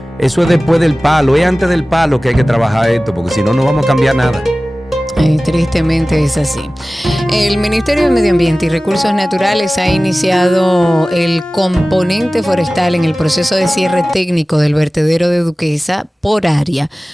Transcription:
Already playing: C2 G#4
0.44 C2 G4, darbuka dum, frame drum
0.54 G4
0.60 G4
0.68 G4
0.76 G4
0.83 G4
0.91 G4
0.99 G4
1.07 G4
1.15 G4
1.22 G4
1.29 G4
1.36 G4, darbuka tek, frame drum
1.43 G4
1.51 G4
1.59 G4
1.67 G4
1.74 G4
2.33 C3, darbuka dum, frame drum
2.57 darbuka ka
2.81 C#5, darbuka ka
3.28 C5, darbuka tek, frame drum
3.38 C5
3.46 C5
3.53 C5
3.62 C5
3.68 C5
3.75 C2
3.83 C5
3.98 A#4
4.11 C5
4.22 A#4, darbuka tek, frame drum
4.33 G#4
4.46 A#4
4.71 darbuka ka
4.92 C5
5.16 C2, frame drum, darbuka dum
5.39 C4
5.46 C4
5.54 C4
5.61 C4
5.67 C4
5.77 C4
5.84 C4
5.93 C4
5.99 C4
6.07 C4
6.11 C4, darbuka tek, frame drum
6.22 C4
6.29 C4
6.35 C4, darbuka ka
6.44 C4
6.53 C4
6.58 darbuka tek
6.80 darbuka ka
7.04 C2 F4, darbuka dum, frame drum
7.11 G4
7.18 F4
7.26 G4, darbuka ka
7.34 F4
7.49 G4, darbuka ka
7.97 F4, darbuka tek, frame drum
8.46 D#4
8.71 darbuka ka
8.91 C#4, darbuka tek, frame drum
9.38 C#4, darbuka ka
9.48 C4 C#4
9.58 C#4
9.85 C3 D#4, darbuka dum, frame drum
9.90 D#4
10.32 F4, darbuka ka
10.39 F4
10.82 darbuka tek, frame drum
11.30 darbuka ka
11.72 D#4 F4
11.76 G2 D#4, frame drum, darbuka dum
12.00 darbuka ka
12.20 D#4
12.43 C#4
12.67 C4, darbuka tek, frame drum
12.75 C4
12.84 C4
12.91 C4
12.99 C4
13.06 C4
13.14 C4
13.20 C4
13.28 C4
13.35 C4
13.43 C4
13.61 C#4, darbuka tek, frame drum
13.71 C4
13.80 C#4
13.85 C4
14.04 D#4
14.09 C#4

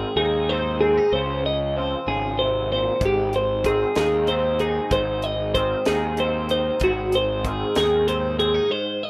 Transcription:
Already playing: G#2 D#3 C4 G#4
0.16 D#2 D#4 G#4
0.49 G#2 C4 C5
0.81 C4 G#4
0.97 D#4
1.12 C#2 C#3 C5
1.46 D#5
1.76 F3 C4 C5
2.07 G#1 C#3 G#4
2.39 C3 C5
2.72 A#2 C5
3.01 G#1 G#2, kick, closed hi-hat
3.06 G4
3.33 C5, closed hi-hat
3.64 D#3 C4 G#4, kick, closed hi-hat
3.95 D#2 D#4 G#4, snare, closed hi-hat
4.27 G#2 C4 C5, closed hi-hat
4.59 D#4 G#4, closed hi-hat
4.91 G#1 G#2 C5, kick, closed hi-hat
5.22 D#5, closed hi-hat
5.54 D#3 C4 C5, kick, closed hi-hat
5.85 D#2 D#4 G#4, snare, closed hi-hat
6.17 G#2 C4 C5, closed hi-hat
6.49 D#4 C5, closed hi-hat
6.80 G#1 G#2, kick, closed hi-hat
6.84 F#4
7.12 C5, closed hi-hat
7.44 D#3 C4 G#4, kick, closed hi-hat
7.75 D#2 D#4 G#4, snare, closed hi-hat
8.07 G#2 C4 C5, closed hi-hat
8.39 C4 G#4, closed hi-hat
8.54 D#4
8.70 G#2 C5
9.03 D#5

